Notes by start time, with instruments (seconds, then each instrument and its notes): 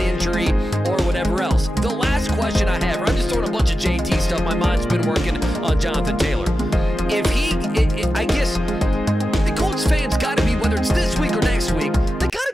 Already playing: analog synth bass F1, analog synth pad D#3 G#3 C4 F4, electric grand piano F3 F4 G#4 C5 D#5
0.20 analog synth bass F1, synth arpeggio sound F3, closed hi-hat
0.33 synth arpeggio sound G#3, closed hi-hat
0.46 analog synth bass G#1, analog synth pad D#3 G#4, synth arpeggio sound D#3, electric grand piano G#3 D#4 G#4 C5 D#5, kick, closed hi-hat
0.72 analog synth bass G#2, synth arpeggio sound G#3, closed hi-hat
0.86 synth arpeggio sound C4, closed hi-hat
0.99 analog synth bass G#1, synth arpeggio sound D#3, kick, snare, closed hi-hat
1.12 closed hi-hat
1.25 analog synth bass G#1, synth arpeggio sound G#3, closed hi-hat
1.38 synth arpeggio sound C4, closed hi-hat
1.51 analog synth bass C2, synth arpeggio sound D#3, kick, closed hi-hat
1.64 closed hi-hat
1.77 analog synth bass C2, synth arpeggio sound G#3, closed hi-hat
1.90 synth arpeggio sound C4, closed hi-hat
2.03 analog synth bass D#2, synth arpeggio sound D#3, electric grand piano G#3 D#4 G#4 C5 D#5, kick, snare, closed hi-hat
2.29 analog synth bass D#2, synth arpeggio sound G#3, closed hi-hat
2.42 synth arpeggio sound C4, closed hi-hat, high conga
2.55 analog synth bass F1, synth arpeggio sound D#3, electric grand piano F3 F4 G#4 C5 D#5, analog synth pad F4, kick, closed hi-hat
2.81 analog synth bass F1, synth arpeggio sound F3, closed hi-hat
2.94 synth arpeggio sound G#3, closed hi-hat
3.07 analog synth bass F1, synth arpeggio sound D#3, kick, snare, closed hi-hat
3.20 closed hi-hat
3.33 analog synth bass F1, synth arpeggio sound F3, closed hi-hat
3.46 synth arpeggio sound G#3, closed hi-hat
3.59 analog synth bass C2, synth arpeggio sound D#3, kick, closed hi-hat
3.72 closed hi-hat
3.86 analog synth bass C2, synth arpeggio sound F3, closed hi-hat
3.99 synth arpeggio sound G#3, closed hi-hat
4.12 analog synth bass F1, synth arpeggio sound D#3, electric grand piano F3 F4 G#4 C5 D#5, kick, snare, closed hi-hat
4.38 analog synth bass F1, synth arpeggio sound F3, closed hi-hat
4.51 synth arpeggio sound G#3, closed hi-hat
4.64 analog synth bass A#1, synth arpeggio sound D3, analog synth pad D3 A#3, electric grand piano A#3 F4 G#4 A#4 D5, kick, closed hi-hat
4.77 closed hi-hat
4.90 analog synth bass A#2, synth arpeggio sound F3, closed hi-hat
5.03 synth arpeggio sound G#3, closed hi-hat
5.16 analog synth bass A#1, synth arpeggio sound D3, kick, snare, closed hi-hat
5.29 closed hi-hat
5.42 analog synth bass A#1, synth arpeggio sound F3, snare, closed hi-hat
5.55 synth arpeggio sound G#3, closed hi-hat
5.68 analog synth bass D2, synth arpeggio sound D3, kick, closed hi-hat
5.81 closed hi-hat
5.94 analog synth bass F1, synth arpeggio sound F3, closed hi-hat
6.07 synth arpeggio sound G#3, closed hi-hat
6.20 analog synth bass A#1, synth arpeggio sound D3, kick, snare, closed hi-hat
6.46 analog synth bass A#1, synth arpeggio sound F3, closed hi-hat
6.59 synth arpeggio sound G#3, closed hi-hat, high conga
6.72 analog synth bass F1, analog synth pad D#3 C4, synth arpeggio sound D#3, electric grand piano F3 F4 G#4 C5 D#5, kick, closed hi-hat
6.99 analog synth bass F1, synth arpeggio sound F3, closed hi-hat
7.12 synth arpeggio sound G#3, closed hi-hat
7.25 analog synth bass F1, synth arpeggio sound D#3, kick, snare, closed hi-hat
7.38 closed hi-hat
7.51 analog synth bass F1, synth arpeggio sound F3, closed hi-hat
7.64 synth arpeggio sound G#3, closed hi-hat
7.77 analog synth bass C2, synth arpeggio sound D#3, kick, closed hi-hat
7.90 closed hi-hat
8.03 analog synth bass C2, synth arpeggio sound F3, closed hi-hat
8.16 synth arpeggio sound G#3, closed hi-hat
8.29 analog synth bass F1, synth arpeggio sound D#3, electric grand piano F3 F4 G#4 C5 D#5, kick, snare, closed hi-hat
8.55 analog synth bass F1, synth arpeggio sound F3, closed hi-hat
8.68 synth arpeggio sound G#3, closed hi-hat
8.81 analog synth bass G#1, analog synth pad D#3 G#4, synth arpeggio sound D#3, electric grand piano G#3 D#4 G#4 C5 D#5, kick, closed hi-hat
9.07 analog synth bass G#2, synth arpeggio sound G#3, closed hi-hat
9.20 synth arpeggio sound C4, closed hi-hat
9.33 analog synth bass G#1, synth arpeggio sound D#3, kick, snare, closed hi-hat
9.46 closed hi-hat
9.59 analog synth bass G#1, synth arpeggio sound G#3, closed hi-hat
9.72 synth arpeggio sound C4, closed hi-hat
9.86 analog synth bass C2, synth arpeggio sound D#3, kick, closed hi-hat
9.99 closed hi-hat
10.12 analog synth bass C2, synth arpeggio sound G#3, closed hi-hat
10.25 synth arpeggio sound C4, closed hi-hat
10.38 analog synth bass D#2, synth arpeggio sound D#3, electric grand piano G#3 D#4 G#4 C5 D#5, kick, snare, closed hi-hat
10.64 analog synth bass D#2, synth arpeggio sound G#3, closed hi-hat
10.77 synth arpeggio sound C4, closed hi-hat, high conga
10.90 analog synth bass F1, analog synth pad D#3 G#3 F4, synth arpeggio sound D#3, electric grand piano F3 F4 G#4 C5 D#5, kick, closed hi-hat
11.16 analog synth bass F1, synth arpeggio sound F3, closed hi-hat
11.29 synth arpeggio sound G#3, closed hi-hat
11.42 analog synth bass F1, synth arpeggio sound D#3, kick, snare, closed hi-hat
11.55 closed hi-hat
11.68 analog synth bass F1, synth arpeggio sound F3, closed hi-hat
11.81 synth arpeggio sound G#3, closed hi-hat
11.94 analog synth bass C2, synth arpeggio sound D#3, kick, closed hi-hat
12.07 closed hi-hat
12.20 analog synth bass C2, synth arpeggio sound F3, closed hi-hat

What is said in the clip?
injury or whatever else. The last question I have, I'm just throwing a bunch of JT stuff. My mind's been working on Jonathan Taylor. If he, i i I guess. Colts fans got to be, whether it's this week or next week, they got to